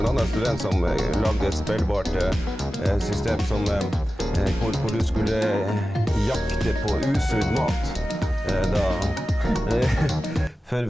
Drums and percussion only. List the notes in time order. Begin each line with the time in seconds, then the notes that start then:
0.06 kick, closed hi-hat, tambourine
0.18 kick, snare, closed hi-hat, tambourine, high conga
0.34 snare, tambourine
0.45 open hi-hat, tambourine
0.60 closed hi-hat, tambourine, low conga
0.72 kick, open hi-hat, tambourine
0.87 tambourine, high conga
0.98 open hi-hat, tambourine
1.14 closed hi-hat, tambourine
1.25 kick, snare, closed hi-hat, tambourine
1.40 tambourine, low conga
1.52 open hi-hat, tambourine
1.67 closed hi-hat, tambourine, high conga
1.78 kick, closed hi-hat, tambourine, low conga
1.94 tambourine
2.05 open hi-hat, tambourine
2.21 closed hi-hat, tambourine
2.32 kick, snare, closed hi-hat, tambourine, high conga
2.48 tambourine
2.59 open hi-hat, tambourine
2.74 closed hi-hat, tambourine, low conga
2.85 kick, closed hi-hat, tambourine
3.00 open hi-hat, tambourine, high conga
3.13 open hi-hat, tambourine
3.28 closed hi-hat, tambourine
3.39 kick, snare, closed hi-hat, tambourine
3.55 tambourine, low conga
3.66 open hi-hat, tambourine
3.81 closed hi-hat, tambourine, high conga
3.93 kick, closed hi-hat, tambourine, low conga
4.09 tambourine
4.20 open hi-hat, tambourine
4.34 kick, closed hi-hat, tambourine
4.46 kick, snare, closed hi-hat, tambourine, high conga
4.62 snare, tambourine
4.74 open hi-hat, tambourine
4.89 closed hi-hat, tambourine, low conga
5.00 kick, open hi-hat, tambourine
5.15 tambourine, high conga
5.27 open hi-hat, tambourine
5.42 closed hi-hat, tambourine
5.54 high tom
5.69 high tom
5.96 mid tom
6.07 kick, closed hi-hat, tambourine, crash
6.23 tambourine
6.35 open hi-hat, tambourine
6.50 closed hi-hat, tambourine
6.60 kick, snare, closed hi-hat, tambourine, high conga
6.77 tambourine
6.88 open hi-hat, tambourine
7.03 closed hi-hat, tambourine, low conga
7.14 kick, closed hi-hat, tambourine
7.30 open hi-hat, tambourine, high conga
7.42 open hi-hat, tambourine
7.57 closed hi-hat, tambourine
7.68 kick, snare, closed hi-hat, tambourine
7.83 tambourine, low conga
7.95 open hi-hat, tambourine
8.11 closed hi-hat, tambourine, high conga
8.22 kick, closed hi-hat, tambourine, high woodblock
8.38 tambourine
8.49 open hi-hat, tambourine
8.64 closed hi-hat, tambourine
8.75 kick, snare, closed hi-hat, tambourine, high conga
8.91 snare, tambourine
9.02 open hi-hat, tambourine
9.17 closed hi-hat, tambourine, low conga, high woodblock
9.29 kick, open hi-hat, tambourine
9.45 tambourine, high conga
9.56 open hi-hat, tambourine, high woodblock
9.71 closed hi-hat, tambourine
9.82 kick, snare, closed hi-hat, tambourine
9.98 tambourine, low conga
10.09 open hi-hat, tambourine
10.24 closed hi-hat, tambourine, high conga
10.36 kick, closed hi-hat, tambourine